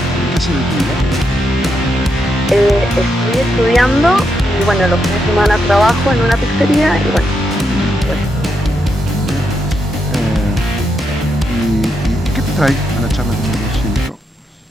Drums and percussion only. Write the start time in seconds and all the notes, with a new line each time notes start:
0.37 kick, crash
0.69 snare
0.80 snare, crash
1.00 kick
1.12 snare
1.22 kick, crash
1.64 snare, crash
2.06 kick, crash
2.49 snare, crash
2.70 kick
2.91 crash
3.33 snare, crash
3.75 kick, crash
4.18 snare, crash
4.40 kick
4.61 crash
5.04 snare, crash
5.46 kick, crash
5.79 snare
5.89 snare, crash
6.32 kick, crash
6.74 snare, crash
7.17 kick, crash
7.50 snare
7.60 snare, crash
8.01 kick, open hi-hat
8.24 open hi-hat
8.44 snare, open hi-hat
8.66 kick, open hi-hat
8.87 kick, open hi-hat
9.08 open hi-hat
9.28 snare, open hi-hat
9.50 open hi-hat
9.71 kick, open hi-hat
9.93 open hi-hat
10.14 snare, open hi-hat
10.36 kick, snare, open hi-hat
10.57 kick, open hi-hat
10.78 open hi-hat
10.98 snare, open hi-hat
11.21 open hi-hat
11.41 kick, open hi-hat
11.62 open hi-hat
11.84 snare, open hi-hat
12.05 kick, open hi-hat
12.26 kick, open hi-hat
12.46 open hi-hat
12.67 snare, open hi-hat
12.89 open hi-hat
13.10 kick, open hi-hat
13.31 open hi-hat
13.42 snare
13.53 snare, open hi-hat
13.74 kick, open hi-hat
13.96 kick, open hi-hat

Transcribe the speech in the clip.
¿Y qué haces de tu vida? Eh, estoy estudiando y bueno, los fines de semana trabajo en una pizzería y bueno, el resto del tiempo. Muy bien. Eh, y, y, y qué te trae a la charla conmigo, Cielito?